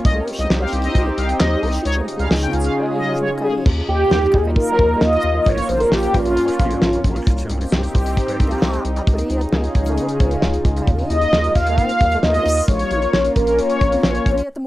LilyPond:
<<
  \new Staff \with { instrumentName = "Analog polysynth" } { \time 4/4 \key ees \mixolydian \tempo 4 = 133 ees''16 r8 ees''16 r16 f''16 r16 ees''8 r16 f''16 r16 ees''8. r16 | des''16 r8 f''16 r16 g''16 r16 f''16 r8 ees''8 des''16 r16 aes'16 r16 | r1 | r1 |
r1 | r1 | r1 | r1 | }
  \new Staff \with { instrumentName = "Analog polysynth" } { \time 4/4 \key ees \mixolydian r1 | r1 | r8 g'4 aes'8 bes'4 ees''4 | des''8 c''16 bes'16 g'8 f'2 r8 |
r1 | r1 | r8 ees''4 f''8 f''4 ees''4 | des''4. bes'8 des''4 des''8. r16 | }
  \new Staff \with { instrumentName = "Analog synth pad" } { \time 4/4 \key ees \mixolydian << { <c' g'>1 | <des des' aes'>1 | <bes f'>1~ | <bes f'>1 |
<c' g'>1 | <des des' aes'>1 | bes1 | bes1 | } \\ { ees'1 | f'1 | ees'1 | des'1 |
ees'1 | f'1~ | f'1 | des'1 | } >> }
  \new Staff \with { instrumentName = "Analog synth bass" } { \clef bass \time 4/4 \key ees \mixolydian c,8 r16 c,16 c,8 c,8 c,8 c,8 ees,8 c,8 | des,8 r16 des,16 des,8 des,8 r2 | ees,8 ees,8 ees,8 ees,8. r16 ees,8 ees,8 ees,8 | bes,,8 bes,,8 bes,,8 bes,,8. r16 bes,,8 bes,,8 bes,,8 |
c,8 c,8 c,8 c,8. r16 c,8 c,8 c,8 | des,8 des,8 des,8 des,8. r16 des,8 des,8 des,8 | ees,8 ees,8 ees,8 ees,8. r16 ees,8 ees,8 ees,8 | bes,,8 bes,,8 bes,,8 bes,,8. r16 bes,,8 bes,,8 bes,,8 | }
  \new DrumStaff \with { instrumentName = "Drums" } \drummode { \time 4/4 <hh bd>8 hh16 hh16 sn8 hh16 hh16 <hh bd>8 hh16 hh16 <hc sn>8 hho16 hh16 | hh8 hh16 hh16 sn8 hh16 hh16 r4 r4 | <cymc bd>4 sn8 bd8 bd8 bd8 sn4 | <hh bd>16 hh16 hh16 hh16 sn16 hh16 <hh bd>16 hh16 hh16 hh16 <hh bd>16 hh16 sn16 hh16 <hh bd>16 hh16 |
<hh bd>16 hh16 hh16 hh16 sn16 hh16 <hh bd>16 hh16 <hh bd>16 hh16 <hh bd>16 hh16 sn16 hh16 hh16 hh16 | <hh bd>16 hh16 hh16 hh16 sn16 hh16 <hh bd>16 hh16 hh16 hh16 <hh bd>16 hh16 sn16 hh16 <hh bd>16 hh16 | <hh bd>16 hh16 hh16 hh16 sn16 hh16 <hh bd>16 hh16 <hh bd>16 hh16 <hh bd>16 hh16 sn16 hh16 hh16 hh16 | <hh bd>16 hh16 hh16 hh16 sn16 hh16 <hh bd>16 hh16 hh16 hh16 <hh bd>16 hh16 sn16 hh16 <hh bd>16 hh16 | }
>>